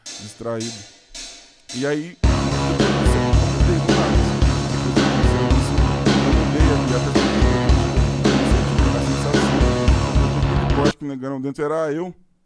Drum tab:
HH |x---x---x---x---|o-o-o-o-o-o-o-o-|o-o-o-o-o-o-o-o-|o-o-o-o-o-o-o-o-|
SD |----------------|----o-------o---|----o-------o---|----o-------o---|
BD |----------------|o-----o-o-o---o-|o-----o-o-o---o-|o-----o-o-o---o-|

HH |o-o-o-o-o-o-----|
SD |----o----------o|
BD |o-----o-o-o-ooo-|